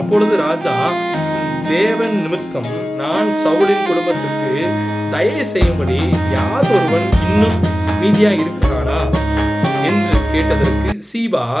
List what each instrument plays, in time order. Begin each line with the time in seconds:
Already playing: twelve-string acoustic guitar F2 D#3 G#3 C4 F4
0.11 twelve-string acoustic guitar F3 G#3 C4 F4, fiddle D#4
0.63 twelve-string acoustic guitar F3 G#3 C4 F4, fiddle G4
0.88 fiddle F4
1.12 twelve-string acoustic guitar F2 D#3 F3 G#3 C4 F4, fiddle D#4
1.62 twelve-string acoustic guitar F3 G#3 C4 F4, fiddle D#4
2.12 twelve-string acoustic guitar F3 G#3 C4 F4
2.37 twelve-string acoustic guitar F3 G#3 C4 F4
2.63 twelve-string acoustic guitar C#3 G#3 C#4 D#4 G#4
3.12 twelve-string acoustic guitar G#3 C#4 D#4 G#4, fiddle D#4
3.60 twelve-string acoustic guitar G#3 C#4, fiddle G4
3.64 twelve-string acoustic guitar D#4 G#4
3.86 twelve-string acoustic guitar D#4 G#4, fiddle F4
3.90 twelve-string acoustic guitar C#4
4.11 twelve-string acoustic guitar C#3 G#3 C#4 D#4, fiddle D#4
4.15 twelve-string acoustic guitar G#4
4.60 cello G#2, twelve-string acoustic guitar G#3 C#4 D#4 G#4, fiddle D#4
4.87 twelve-string acoustic guitar C#4 D#4 G#4
5.13 twelve-string acoustic guitar G#3 C#4 D#4 G#4
5.62 fingered electric bass F2, twelve-string acoustic guitar F2 D#3 F3 G#3 C4 F4, five-string banjo D#5, kick, clap, ride
5.87 five-string banjo F5
6.00 clap
6.12 cello G#2, twelve-string acoustic guitar F3 G#3 C4 F4, fiddle D#4, five-string banjo D#5, snare, ride
6.37 five-string banjo G#5, clap
6.62 cello C3, twelve-string acoustic guitar F3 G#3 C4 F4, fiddle G4, five-string banjo D#5, snare, ride
6.75 clap
6.87 cello G#2, twelve-string acoustic guitar F3 G#3 C4 F4, fiddle F4, five-string banjo C6, clap
7.01 clap
7.12 twelve-string acoustic guitar F2 D#3 F3 G#3 C4 F4, fingered electric bass F2, cello G#2, fiddle D#4, five-string banjo D#5, kick, clap, ride
7.38 five-string banjo F5
7.50 clap
7.63 cello G#2, twelve-string acoustic guitar F3 G#3 C4 F4, fiddle D#4, five-string banjo D#5, snare, ride
7.88 five-string banjo G#5, clap
8.13 twelve-string acoustic guitar F3 G#3 C4 F4, five-string banjo D#5, snare, ride
8.38 twelve-string acoustic guitar F3 G#3 C4 F4, five-string banjo C6, clap
8.63 fingered electric bass C#2, twelve-string acoustic guitar C#3 G#3 C#4 D#4 G#4, five-string banjo C#5, kick, clap, ride
8.88 five-string banjo D#5
9.00 clap
9.13 cello G#2, twelve-string acoustic guitar G#3 C#4 D#4 G#4, fiddle D#4, five-string banjo C#5, snare, ride
9.38 five-string banjo G#5, clap
9.62 cello C#3, twelve-string acoustic guitar G#3 C#4 D#4 G#4, fiddle G4, five-string banjo C#5, snare, ride
9.75 clap
9.88 cello G#2, twelve-string acoustic guitar C#4 D#4 G#4, fiddle F4, five-string banjo C6, clap
10.01 clap
10.13 fingered electric bass C#2, cello G#2, twelve-string acoustic guitar C#3 G#3 C#4 D#4 G#4, fiddle D#4, five-string banjo C#5, kick, clap, ride
10.39 five-string banjo D#5, clap
10.51 clap
10.62 twelve-string acoustic guitar G#3 C#4 D#4 G#4, five-string banjo C#5, snare, ride
10.89 five-string banjo G#5, clap